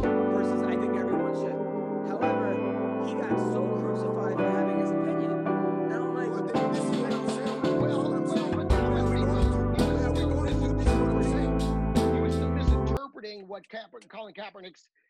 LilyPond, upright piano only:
<<
  \new Staff \with { instrumentName = "Upright piano" } { \time 6/8 \key g \major \tempo 4. = 55 <g b d' fis' a'>4 r8 <gis d' e' g' b' bis'>4 r8 | <a c' d' g' b'>4 r8 <a dis' fis' g' b'>4 r8 | <fis g d' e' fis' b'>4 r8 <g d' e' fis' d''>4 r8 | <a c' d' g' c''>4 r8 <a d' e' fis' c''>4 r8 |
<g bes b d' fis' a'>4 r8 <gis c' d' e' b'>4 r8 | <a b c' e' g' b'>4 r8 <a b c' e' g' a'>4 r8 | }
  \new Staff \with { instrumentName = "Upright piano" } { \clef bass \time 6/8 \key g \major g,4. e4. | a,4. b,4. | e4. r4. | d4. d4. |
g,4. e4. | a,4. r4. | }
>>